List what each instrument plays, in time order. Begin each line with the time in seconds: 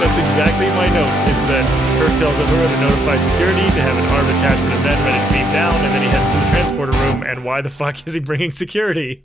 Already playing: string machine G5
0.05 picked electric bass G2, overdriven electric guitar G2 D3 G3 B3 D4 G4, string machine B4 D5 D6, kick, crash
0.25 overdriven electric guitar G2 D3 G3 B3 D4 G4, ride
0.46 picked electric bass G2, overdriven electric guitar G2 D3 G3 B3 D4 G4, kick, snare, ride
0.67 overdriven electric guitar G2 D3 G3 B3 D4 G4, ride
0.86 picked electric bass G2, overdriven electric guitar G2 D3 G3 B3 D4 G4, kick, ride
1.07 overdriven electric guitar G2 D3 G3 B3 D4 G4, ride
1.26 picked electric bass D2, overdriven electric guitar G2 D3 G3 B3 D4 G4, kick, snare, ride
1.47 picked electric bass C2, overdriven electric guitar C3 E3 G3 C4 E4, string machine C5 E5 G5, ride
1.67 overdriven electric guitar C3 E3 G3 C4 E4, kick, ride
1.87 overdriven electric guitar C3 E3 G3 C4 E4, ride
2.07 picked electric bass C2, overdriven electric guitar C3 E3 G3 C4 E4, kick, snare, ride
2.28 overdriven electric guitar C3 E3 G3 C4 E4, ride
2.48 overdriven electric guitar C3 E3 G3 C4 E4, picked electric bass C3, kick, ride
2.68 overdriven electric guitar C3 E3 G3 C4 E4, ride
2.88 picked electric bass C2, overdriven electric guitar C3 E3 G3 C4 E4, kick, snare, ride
3.07 overdriven electric guitar F2 C3 F3 A3 C4 F4, picked electric bass F2, string machine A4 F5 C6, ride
3.28 overdriven electric guitar F2 C3 F3 A3 C4 F4, kick, ride
3.48 overdriven electric guitar F2 C3 F3 A3 C4 F4, ride
3.68 overdriven electric guitar F2 C3 F3 A3 C4 F4, picked electric bass F2, kick, snare, ride
3.89 overdriven electric guitar F2 C3 F3 A3 C4 F4, ride
4.09 overdriven electric guitar F2 C3 F3 A3 C4 F4, picked electric bass F2, kick, ride
4.29 overdriven electric guitar F2 C3 F3 A3 C4 F4, ride
4.49 overdriven electric guitar F2 C3 F3 A3 C4 F4, picked electric bass F#2, kick, snare, ride
4.70 overdriven electric guitar F2 C3 F3 A3 C4 F4, ride
4.89 overdriven electric guitar G2 D3 G3 B3 D4 G4, picked electric bass G2, string machine B4 F#5 D6, kick, ride
5.10 overdriven electric guitar G2 D3 G3 B3 D4 G4, ride
5.30 picked electric bass G2, overdriven electric guitar G2 D3 G3 B3 D4 G4, kick, snare, ride
5.41 snare
5.50 overdriven electric guitar G2 D3 G3 B3 D4 G4, ride
5.70 overdriven electric guitar G2 D3 G3 B3 D4 G4, picked electric bass G3, kick, ride
5.91 overdriven electric guitar G2 D3 G3 B3 D4 G4, ride
6.10 overdriven electric guitar G2 D3 G3 B3 D4 G4, picked electric bass G2, kick, snare
6.22 high tom
6.31 overdriven electric guitar G2 D3 G3 B3 D4 G4, mid tom
6.43 floor tom
6.52 picked electric bass G1, overdriven electric guitar G2 D3 G3 B3 D4 G4, string machine G3 G4 B4 F#5, kick, snare
6.92 picked electric bass G1, overdriven electric guitar G2 D3 G3 B3 D4 G4, kick, crash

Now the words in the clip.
That's exactly my note. Is that Kirk tells Uhura to notify security to have an armed attachment of men ready to beam down, and then he heads to the transporter room. And why the fuck is he bringing security?